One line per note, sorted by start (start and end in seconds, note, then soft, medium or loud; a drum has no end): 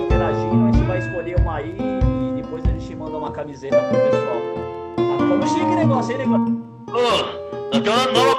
0.00 0.52 F4 medium
0.00 0.10 G#4 medium
0.10 0.51 A2 medium
0.10 0.73 A4 medium
0.10 kick medium
0.51 0.73 A#2 medium
0.73 1.33 C3 medium
0.73 3.28 E4 medium
0.73 kick medium
1.36 1.96 G3 medium
1.36 kick medium
1.79 2.01 C4 soft
2.01 2.60 C3 medium
2.01 2.42 C4 soft
2.01 kick medium
2.43 3.26 C4 soft
2.65 3.24 G3 medium
2.65 kick medium
3.06 3.26 A#4 soft
3.27 3.86 F2 medium
3.70 4.12 C4 soft
3.70 3.92 D5 medium
3.91 4.50 A3 medium
3.91 4.13 C5 medium
4.13 4.97 A4 loud
4.33 4.56 F4 soft
4.56 5.14 F2 medium
4.56 4.97 F4 soft
4.98 5.19 F4 medium
5.19 5.59 G2 medium
5.19 5.40 D4 medium
5.42 5.83 D#4 medium
5.59 5.82 A2 medium
5.82 6.41 A#2 medium
5.82 6.23 A#3 soft
6.24 6.45 A#3 soft
6.47 7.05 A#3 medium
6.88 7.50 G#4 soft
7.10 7.68 F2 medium
7.10 7.94 D5 soft
7.52 8.16 G#4 soft
7.73 8.31 A#3 medium
7.96 8.16 C5 medium
8.15 8.34 F4 soft
8.15 8.34 A#4 medium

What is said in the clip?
interagindo, a gente vai escolher uma aí e depois a gente manda uma camiseta pro pessoal. Tá ficando chique o negócio, hein, negócio? Ô, nós temos uma nova